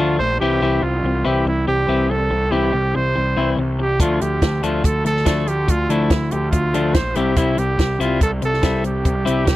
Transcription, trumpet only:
0.00 0.18 F4 medium
0.19 0.39 C5 medium
0.40 0.84 G4 medium
0.83 1.27 F4 medium
1.26 1.47 G4 medium
1.47 1.67 E4 medium
1.68 2.12 G4 medium
2.10 2.53 A4 medium
2.51 2.97 G4 medium
2.95 3.52 C5 medium
3.81 4.00 G4 medium
4.01 4.23 F4 medium
4.21 4.66 G4 medium
4.64 4.87 F4 medium
4.85 5.06 A4 medium
5.06 5.50 A4 medium
5.49 5.72 G4 medium
5.70 5.92 F4 medium
5.91 6.33 E4 medium
6.31 6.51 G4 medium
6.51 6.96 F4 medium
6.94 7.18 C5 medium
7.16 7.39 G4 medium
7.37 7.60 E4 medium
7.59 8.00 G4 medium
8.01 8.20 F4 medium
8.23 8.32 A4 medium
8.45 8.83 A4 medium
8.86 9.56 G4 medium

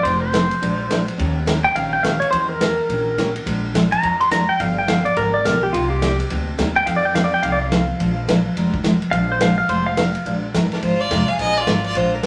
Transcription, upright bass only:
0.05 0.50 F1 medium
0.62 1.07 A#1 medium
1.19 1.64 D#2 loud
1.76 2.21 A#1 medium
2.33 2.78 E2 medium
2.89 3.35 A#1 medium
3.46 3.92 A#1 loud
4.03 4.48 F2 medium
4.60 5.05 G1 loud
5.17 5.41 G#1 medium
5.45 5.69 B1 medium
5.74 6.19 C2 medium
6.31 6.54 D2 medium
6.59 6.82 D#2 medium
6.87 7.32 F2 medium
7.43 7.88 C2 medium
8.00 8.45 A#1 loud
8.56 9.01 F1 medium
9.13 9.58 A#1 loud
9.69 10.14 F1 medium
10.26 10.53 A#1 medium
10.54 10.70 G1 medium
10.71 muted upright bass stroke soft
10.83 11.10 G#1 medium
11.11 11.27 F1 loud
11.28 muted upright bass stroke soft
11.39 11.66 A#1 medium
11.67 11.94 G#1 medium
11.95 12.23 A#1 medium

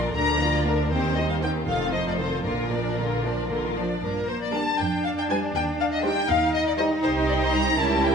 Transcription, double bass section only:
0.00 0.14 A#1 medium
0.14 0.89 D2 soft
0.91 1.67 D#2 soft
1.67 2.45 F1 soft
2.45 3.82 A#1 soft
4.02 4.63 G2 medium
4.78 5.39 F2 medium
5.54 6.13 D#2 medium
6.28 6.87 D#2 medium
7.03 7.75 C2 medium
7.79 8.14 C#2 medium

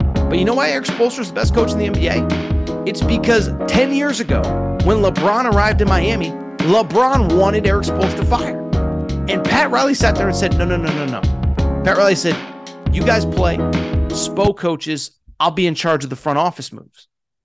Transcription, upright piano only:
0.14 1.58 F3 medium
0.14 1.56 G#3 medium
0.14 1.59 C4 medium
0.14 1.59 C#4 loud
1.57 2.09 E3 medium
1.57 2.09 G#3 medium
1.57 2.09 B3 medium
1.57 2.10 D#4 loud
2.15 2.62 E3 medium
2.15 2.63 G#3 medium
2.15 2.63 B3 medium
2.15 2.63 D#4 loud
2.67 3.00 E3 medium
2.67 3.00 G#3 medium
2.67 3.00 B3 medium
2.67 3.00 D#4 medium
3.03 3.53 F#3 medium
3.03 3.53 A#3 medium
3.03 3.54 C#4 medium
3.03 3.54 D#4 medium
3.59 4.06 F#3 medium
3.59 4.06 A#3 medium
3.59 4.06 C#4 medium
3.59 4.07 D#4 loud
4.30 4.43 F#3 loud
4.30 4.44 A#3 medium
4.30 4.44 C#4 medium
4.30 4.48 D#4 loud
4.45 5.77 F#3 medium
4.45 5.78 A#3 medium
4.45 5.78 C#4 medium
4.45 5.78 F4 loud
5.86 7.29 F3 medium
5.86 7.28 G#3 medium
5.86 7.30 C4 medium
5.86 7.30 C#4 loud
7.29 7.80 E3 medium
7.29 7.81 G#3 medium
7.29 7.81 B3 medium
7.29 7.81 D#4 loud
7.87 8.34 E3 medium
7.87 8.34 G#3 medium
7.87 8.34 B3 medium
7.87 8.35 D#4 loud
8.39 8.71 E3 medium
8.39 8.72 G#3 medium
8.39 8.72 B3 medium
8.39 8.72 D#4 medium
8.74 9.25 F#3 medium
8.74 9.25 A#3 medium
8.74 9.25 C#4 medium
8.74 9.25 D#4 medium
9.30 9.77 F#3 medium
9.30 9.77 A#3 medium
9.30 9.78 C#4 medium
9.30 9.78 D#4 loud
10.01 10.14 F#3 loud
10.01 10.15 A#3 medium
10.01 10.15 C#4 medium
10.01 10.20 D#4 loud
10.16 11.49 F#3 medium
10.16 11.49 A#3 medium
10.16 11.49 C#4 medium
10.16 11.49 F4 loud
11.57 13.01 F3 medium
11.57 12.99 G#3 medium
11.57 13.01 C4 medium
11.57 13.02 C#4 loud
13.00 13.52 E3 medium
13.00 13.52 G#3 medium
13.00 13.52 B3 medium
13.00 13.52 D#4 loud
13.58 14.05 E3 loud
13.58 14.06 G#3 medium
13.58 14.06 B3 medium
13.58 14.06 D#4 loud
14.10 14.43 E3 medium
14.10 14.43 G#3 medium
14.10 14.43 B3 medium
14.10 14.43 D#4 medium

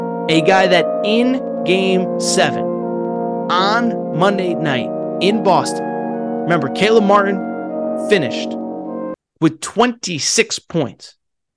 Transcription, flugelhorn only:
0.00 0.31 A#4 medium
0.29 1.19 D#5 medium
1.17 2.03 C#5 medium
2.01 2.84 C5 medium
2.83 3.64 A#4 medium
4.03 4.45 F5 medium
4.44 5.32 D#5 medium
5.31 6.13 G#5 medium
6.11 6.88 F#5 medium
6.89 7.68 F5 medium
7.69 8.48 D#5 medium
8.87 9.14 C5 medium

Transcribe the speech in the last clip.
a guy that in game seven on Monday night in Boston. Remember, Caleb Martin finished with 26 points.